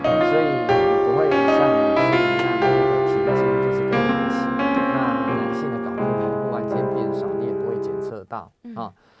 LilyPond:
\new Staff \with { instrumentName = "Grand piano" } { \time 3/4 \key c \phrygian \tempo 4 = 90 << { <bes,, bes' des'' f''>4 <bes,, bes' des'' f''>2 | <c, bes' c'' e''>4 <c, bes' c'' e''>4 <c, bes' c'' e''>4 | <des, aes' c'' f''>2 <bes,, g' des'' g''>4 | <c, e' c'' g''>4 <c, e' c'' g''>2 | } \\ { ees'16 f'8. g'4 des'16 ees'8. | e'16 f'8. g'4 g4 | bes16 c'8. des'16 c'8. bes4 | aes4 g4. r8 | } >> }